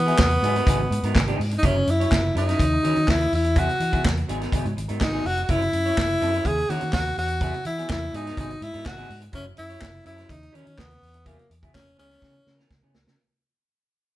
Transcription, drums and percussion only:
0.08 closed hi-hat
0.19 kick, snare, clap
0.31 closed hi-hat
0.44 closed hi-hat
0.56 closed hi-hat
0.67 kick, closed hi-hat
0.92 closed hi-hat
1.03 closed hi-hat
1.15 kick, snare, clap
1.27 closed hi-hat
1.41 open hi-hat
1.51 closed hi-hat
1.63 kick, closed hi-hat
1.87 closed hi-hat
2.01 closed hi-hat
2.12 kick, snare, clap
2.36 closed hi-hat
2.49 snare, closed hi-hat
2.59 kick, closed hi-hat
2.84 closed hi-hat
2.96 closed hi-hat
3.08 kick, snare, clap
3.20 closed hi-hat
3.33 open hi-hat
3.44 closed hi-hat
3.56 kick, closed hi-hat
3.69 closed hi-hat
3.80 closed hi-hat
3.93 kick, closed hi-hat
4.05 kick, snare, clap
4.17 closed hi-hat
4.29 closed hi-hat
4.41 snare, closed hi-hat
4.52 kick, closed hi-hat
4.65 closed hi-hat
4.78 closed hi-hat
4.89 closed hi-hat
5.01 kick, snare, clap
5.26 open hi-hat
5.37 closed hi-hat
5.49 kick, closed hi-hat
5.62 closed hi-hat
5.73 closed hi-hat
5.86 closed hi-hat
5.98 kick, snare, clap
6.22 closed hi-hat
6.34 closed hi-hat
6.45 kick, closed hi-hat
6.58 closed hi-hat
6.70 closed hi-hat
6.81 closed hi-hat
6.93 kick, snare, clap
7.17 open hi-hat
7.28 closed hi-hat
7.41 kick, closed hi-hat
7.54 closed hi-hat
7.65 closed hi-hat
7.79 closed hi-hat
7.90 kick, snare, clap
8.14 closed hi-hat
8.27 snare, closed hi-hat
8.37 kick, closed hi-hat
8.50 closed hi-hat
8.62 closed hi-hat
8.74 closed hi-hat
8.86 kick, snare, clap
8.98 closed hi-hat
9.10 open hi-hat
9.21 closed hi-hat
9.33 kick, closed hi-hat
9.57 closed hi-hat
9.70 closed hi-hat
9.81 kick, snare, clap
10.06 closed hi-hat
10.18 snare, closed hi-hat
10.29 kick, closed hi-hat
10.43 closed hi-hat
10.55 closed hi-hat
10.67 closed hi-hat
10.78 kick, snare, clap
10.91 closed hi-hat
11.03 open hi-hat
11.14 closed hi-hat
11.26 kick, closed hi-hat
11.39 closed hi-hat
11.51 closed hi-hat
11.63 kick, closed hi-hat
11.75 kick, snare, clap
11.87 closed hi-hat
11.99 closed hi-hat
12.11 snare, closed hi-hat
12.22 kick, snare
12.47 snare
12.59 snare
12.71 kick, snare
12.94 snare
13.07 snare

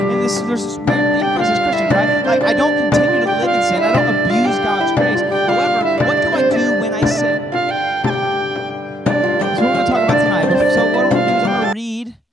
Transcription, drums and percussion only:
0.02 frame drum
0.36 frame drum
0.87 frame drum
1.05 frame drum
1.39 frame drum
1.56 frame drum
1.90 frame drum
2.07 frame drum
2.41 frame drum
2.58 frame drum
2.92 frame drum
3.09 frame drum
3.43 frame drum
3.60 frame drum
3.94 frame drum
4.11 frame drum
4.45 frame drum
4.63 frame drum
4.80 frame drum
4.97 frame drum
5.14 frame drum
5.49 frame drum
5.66 frame drum
6.00 frame drum
6.17 frame drum
6.51 frame drum
6.68 frame drum
7.02 frame drum
7.20 frame drum
7.54 frame drum
7.70 frame drum
8.04 frame drum
8.56 frame drum
8.72 frame drum
8.89 frame drum
9.06 riq, frame drum
9.24 frame drum
9.41 riq
9.58 riq, frame drum
9.74 riq, frame drum
10.09 riq, frame drum
10.26 frame drum
10.43 riq
10.60 riq, frame drum
10.77 riq, frame drum
11.11 riq, frame drum
11.29 frame drum
11.45 riq
11.62 riq, frame drum

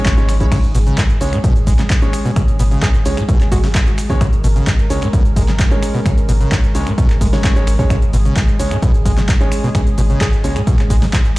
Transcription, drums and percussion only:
0.05 kick, clap, closed hi-hat, shaker
0.17 closed hi-hat, shaker
0.29 finger snap, snare, open hi-hat, shaker
0.40 kick, closed hi-hat, shaker
0.52 finger snap, kick, closed hi-hat, crash, shaker
0.64 closed hi-hat, shaker
0.75 open hi-hat, shaker
0.87 closed hi-hat, shaker
0.98 kick, clap, closed hi-hat, shaker
1.10 closed hi-hat, shaker
1.21 open hi-hat, shaker
1.33 finger snap, closed hi-hat, shaker
1.44 kick, closed hi-hat, shaker
1.56 closed hi-hat, shaker
1.67 kick, open hi-hat, shaker
1.79 snare, clap, closed hi-hat, shaker
1.90 kick, clap, closed hi-hat, shaker
2.02 closed hi-hat, shaker
2.13 finger snap, open hi-hat, shaker
2.25 shaker
2.36 finger snap, kick, closed hi-hat, shaker
2.48 closed hi-hat, shaker
2.59 open hi-hat, shaker
2.71 closed hi-hat, shaker
2.82 kick, clap, closed hi-hat, shaker
2.94 closed hi-hat, shaker
3.06 open hi-hat, shaker
3.17 finger snap, closed hi-hat, shaker
3.29 kick, closed hi-hat, shaker
3.41 clap, closed hi-hat, shaker
3.52 kick, open hi-hat, shaker
3.64 snare, open hi-hat, shaker
3.75 kick, clap, closed hi-hat, shaker
3.87 closed hi-hat, shaker
3.98 finger snap, open hi-hat, shaker
4.10 kick, shaker
4.21 finger snap, kick, closed hi-hat, shaker
4.33 closed hi-hat, shaker
4.44 open hi-hat, shaker
4.56 closed hi-hat, shaker
4.67 kick, clap, closed hi-hat, shaker
4.79 closed hi-hat, shaker
4.90 open hi-hat, shaker
5.02 finger snap, closed hi-hat, shaker
5.13 kick, closed hi-hat, shaker
5.25 closed hi-hat, shaker
5.36 kick, open hi-hat, shaker
5.48 snare, clap, shaker
5.59 kick, clap, closed hi-hat, shaker
5.71 closed hi-hat, shaker
5.83 finger snap, open hi-hat, shaker
5.95 shaker
6.06 finger snap, kick, closed hi-hat, shaker
6.18 closed hi-hat, shaker
6.29 open hi-hat, shaker
6.41 closed hi-hat, shaker
6.52 kick, clap, closed hi-hat, shaker
6.64 closed hi-hat, shaker
6.75 open hi-hat, shaker
6.87 finger snap, closed hi-hat, shaker
6.98 kick, closed hi-hat, shaker
7.10 clap, closed hi-hat, shaker
7.21 kick, open hi-hat, shaker
7.33 snare, open hi-hat, shaker
7.44 kick, clap, closed hi-hat, shaker
7.56 closed hi-hat, shaker
7.67 finger snap, open hi-hat, shaker
7.79 kick, shaker
7.90 finger snap, kick, closed hi-hat, shaker
8.02 closed hi-hat, shaker
8.13 open hi-hat, shaker
8.25 closed hi-hat, shaker
8.36 kick, clap, closed hi-hat, shaker
8.48 closed hi-hat, shaker
8.59 open hi-hat, shaker
8.71 finger snap, closed hi-hat, shaker
8.82 kick, closed hi-hat, shaker
8.94 closed hi-hat, shaker
9.05 kick, open hi-hat, shaker
9.17 snare, clap, closed hi-hat, shaker
9.29 kick, clap, closed hi-hat, shaker
9.41 closed hi-hat, shaker
9.52 finger snap, open hi-hat, shaker
9.64 shaker
9.75 finger snap, kick, closed hi-hat, shaker
9.87 closed hi-hat, shaker
9.98 open hi-hat, shaker
10.10 closed hi-hat, shaker
10.21 kick, clap, closed hi-hat, shaker
10.33 closed hi-hat, shaker
10.44 open hi-hat, shaker
10.56 finger snap, closed hi-hat, shaker
10.67 kick, closed hi-hat, shaker
10.79 clap, closed hi-hat, shaker
10.90 kick, open hi-hat, shaker
11.02 snare, open hi-hat, shaker
11.13 kick, clap, closed hi-hat, shaker
11.25 closed hi-hat, shaker

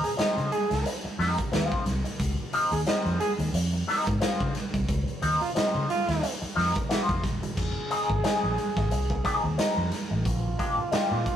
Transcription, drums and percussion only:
0.04 closed hi-hat
0.19 snare, closed hi-hat
0.38 closed hi-hat
0.52 closed hi-hat
0.71 snare, closed hi-hat
0.86 closed hi-hat
1.20 snare, open hi-hat
1.38 kick, closed hi-hat
1.53 snare, closed hi-hat
1.72 kick
1.86 snare, closed hi-hat
2.05 closed hi-hat
2.20 kick, closed hi-hat
2.53 closed hi-hat
2.72 closed hi-hat
2.87 snare, closed hi-hat
3.06 closed hi-hat
3.20 closed hi-hat
3.39 closed hi-hat
3.54 closed hi-hat
3.73 closed hi-hat
3.89 snare, open hi-hat
4.06 kick, closed hi-hat
4.21 snare, closed hi-hat
4.41 kick
4.55 snare, closed hi-hat
4.74 kick, closed hi-hat
4.88 kick, closed hi-hat
5.08 closed hi-hat
5.22 closed hi-hat
5.41 closed hi-hat
5.56 snare, closed hi-hat
5.90 closed hi-hat
6.08 snare, closed hi-hat
6.23 closed hi-hat
6.42 closed hi-hat
6.58 snare, open hi-hat
6.75 kick, closed hi-hat
6.91 snare, closed hi-hat
7.09 kick, closed hi-hat
7.24 kick, snare, closed hi-hat
7.43 closed hi-hat
7.57 kick, crash
7.91 closed hi-hat
8.10 kick
8.24 snare, closed hi-hat
8.58 closed hi-hat
8.77 kick, snare
8.91 closed hi-hat
9.10 kick
9.25 kick, snare, closed hi-hat
9.59 snare, closed hi-hat
9.92 snare, closed hi-hat
10.25 kick, closed hi-hat
10.59 kick, closed hi-hat
10.92 snare, closed hi-hat
11.26 kick, closed hi-hat

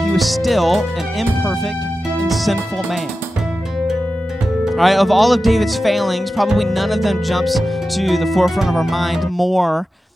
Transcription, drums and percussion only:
0.08 riq
0.21 riq, darbuka dum, frame drum
0.35 darbuka ka
0.47 riq, darbuka tek
0.74 riq, darbuka tek, frame drum
0.88 riq
1.26 riq, darbuka dum, frame drum
1.53 riq, darbuka ka
1.80 darbuka ka
2.19 riq
2.31 riq, frame drum, darbuka dum
2.45 riq, darbuka ka
2.58 riq, darbuka tek, frame drum
2.84 riq, darbuka tek, frame drum
2.97 riq, darbuka ka
3.09 riq, darbuka tek
3.22 riq, darbuka ka
3.36 frame drum, darbuka dum
4.28 darbuka ka
4.41 darbuka dum, frame drum
4.55 darbuka ka
4.68 darbuka tek, frame drum
4.94 darbuka tek, frame drum
5.46 frame drum, darbuka dum
6.00 darbuka ka
6.39 darbuka ka
6.51 frame drum, darbuka dum
6.77 darbuka tek, frame drum
7.04 darbuka tek, frame drum
7.56 darbuka dum, frame drum
8.61 darbuka dum, frame drum
8.74 darbuka ka
8.88 darbuka tek, frame drum
9.14 darbuka tek, frame drum

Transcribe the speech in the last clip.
he was still an imperfect and sinful man. All right, of all of David's failings, probably none of them jumps to the forefront of our mind more